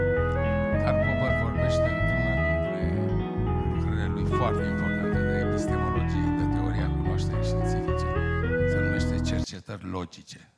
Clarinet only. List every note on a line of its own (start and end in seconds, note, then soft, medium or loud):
0.00 0.37 B4 medium
0.36 0.76 C#5 medium
0.75 1.04 D#5 medium
1.02 1.29 E5 loud
1.30 1.42 E5 loud
1.58 1.87 D#5 loud
1.85 2.94 E5 medium
4.32 4.49 F#4 loud
4.48 4.61 G#4 medium
4.59 5.02 B4 medium
5.03 5.13 G#4 medium
5.15 5.45 B4 medium
5.43 5.58 G#4 medium
5.59 5.63 E4 medium
5.70 5.99 F#4 medium
5.97 6.16 E4 medium
6.14 6.24 D4 medium
6.26 6.76 D4 medium
7.61 7.87 E4 medium
7.88 8.17 F#4 medium
8.16 8.42 G#4 loud
8.43 9.21 B4 loud